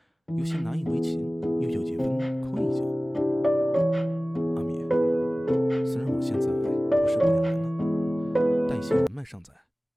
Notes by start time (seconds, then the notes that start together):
0.28 E3
0.86 B3 E4 G#4
1.43 B3 E4 G#4
1.99 C3
2.56 D4 E4 G4
3.15 D4 E4 G4
3.44 D5
3.74 E3 C#5
4.35 B3 E4 G#4
4.91 B3 E4 G#4 B4
5.48 C3 A4
6.07 C4 D4 E4
6.34 G4
6.65 C4 D4 E4
6.92 D5
7.20 E3 C#5
7.79 G#3 B3 E4
8.35 G#3 B3 E4 B4
8.91 C3 A4